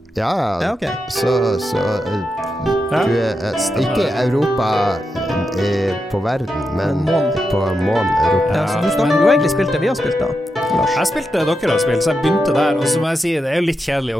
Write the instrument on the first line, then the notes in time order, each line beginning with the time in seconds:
lute
Already playing: E2 E3 G3 E4
0.87 F#4
1.15 E2 B3 G4
1.62 A4
1.75 F#2 B4
2.06 A4
2.37 E2
2.66 G4
2.96 E2 C4 F#4
3.53 G2 E4
3.83 F#4
4.14 B2
4.42 G4
4.72 D#3 B3 F#4
5.16 E4
5.29 E3 D#4
5.58 F#4
5.88 F#3 F#4
6.47 A3 D#4
7.07 G3 E4
7.36 F#4
7.66 F#3
7.80 B3
7.95 A4
8.23 E3 B3 B4
8.68 C5
8.83 D3 E5
9.10 D5
9.39 C3
9.68 C5
9.98 D#3 B3 B4
10.55 E3 A4
10.83 B4
11.12 F#3
11.40 C5
11.67 E3 B3 B4
12.10 A4
12.24 D3 G4
12.55 B4
12.81 B2 B4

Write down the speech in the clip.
Ja, ja. ja okay. Så, så eh, ja, du er Stemmer ikke det. Europa eh, på verden, men, men på månen Europa. Ja, du, snakker, men, du, har egentlig spilt det vi har spilt, da? Lars? Jeg spilte det dere har spilt, så jeg begynte der. Og så må jeg si, det er jo litt kjedelig.